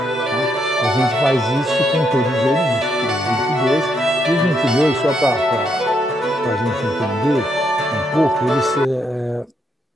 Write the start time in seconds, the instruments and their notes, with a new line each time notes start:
Already playing: bouzouki B2 D3
0.00 bouzouki E4 G4, accordion B4, fiddle B4
0.19 bouzouki D3 E4 G4
0.26 fiddle D5, accordion D5
0.41 bouzouki B2 D3 E4 G4
0.54 bouzouki D3 F#3 A3 A4, fiddle D5, accordion D5
0.76 bouzouki F#3 A3 A4
0.83 accordion F#5, fiddle F#5
0.99 bouzouki D3 F#3 A3 A4
1.11 bouzouki D3 F#3 A3 A4, fiddle E5, accordion E5
1.26 fiddle D5
1.34 bouzouki F#3 A3 A4
1.39 fiddle B4, accordion B4
1.55 bouzouki D3 F#3 A3 A4
1.67 bouzouki C#3 B3 E4 A4, fiddle C#5, accordion C#5
1.89 bouzouki B3 E4 A4
1.95 fiddle B4, accordion B4
2.11 bouzouki C#3 B3 E4 A4
2.24 bouzouki C#3 B3 E4 A4, fiddle C#5, accordion C#5
2.46 bouzouki B3 E4 A4
2.53 accordion E5, fiddle E5
2.68 bouzouki C#3 B3 E4 A4, accordion E5
2.81 bouzouki B2 D3 D4 F#4, accordion D5, fiddle D5
2.98 accordion E5
3.03 bouzouki D3 D4 F#4
3.09 fiddle F#5, accordion F#5
3.25 bouzouki B2 D3 D4 F#4
3.38 bouzouki B2 D3 D4 F#4
3.54 accordion E5, fiddle E5
3.59 bouzouki D3 D4 F#4
3.65 accordion D5, fiddle D5
3.81 bouzouki B2 D3 D4 F#4
3.94 bouzouki B2 D3 E4 G4, accordion E5, fiddle E5
4.16 bouzouki D3 E4 G4
4.23 accordion D5, fiddle D5
4.38 bouzouki B2 D3 E4 G4
4.51 bouzouki B2 D3 E4 G4, accordion E5, fiddle E5
4.67 fiddle F#5, accordion F#5
4.73 bouzouki D3 E4 G4
4.80 accordion E5, fiddle E5
4.95 bouzouki B2 D3 E4 G4
5.07 bouzouki D3 F#3 A3 A4, accordion F#5, fiddle F#5
5.30 bouzouki F#3 A3 A4
5.36 accordion E5, fiddle E5
5.52 bouzouki D3 F#3 A3 A4
5.64 bouzouki D3 F#3 A3 A4, accordion F#5, fiddle F#5
5.79 accordion B4, fiddle B4
5.86 bouzouki F#3 A3 A4
5.92 accordion A4, fiddle A4
6.09 bouzouki D3 F#3 A3 A4
6.20 bouzouki C#3 B3 E4 A4, accordion B4, fiddle B4
6.36 accordion A4, fiddle A4
6.44 bouzouki B3 E4 A4
6.49 accordion B4, fiddle B4
6.66 bouzouki C#3 B3 E4 A4
6.71 accordion C#5, fiddle C#5
6.78 bouzouki C#3 B3 E4 A4, accordion B4, fiddle B4
7.00 bouzouki B3 E4 A4, accordion G4, fiddle G4
7.07 accordion A4, fiddle A4
7.22 bouzouki C#3 B3 E4 A4
7.28 accordion B4, fiddle B4
7.35 bouzouki D3 F#3 A3 A4, accordion D5, fiddle D5
7.56 bouzouki F#3 A3 A4
7.78 bouzouki D3 F#3 A3 A4
7.91 bouzouki D3 F#3 A3 A4
8.12 bouzouki F#3 A3 A4
8.34 bouzouki D3 F#3 A3 A4
8.47 bouzouki A2 E3 D4 F#4, fiddle A4, accordion A4
8.62 bouzouki A2 E3 D4 F#4
8.76 fiddle B4, accordion B4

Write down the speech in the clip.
Tá? A gente faz isso com todos eles, os, os 22, e os 22, só para a gente entender um pouco, eles. É,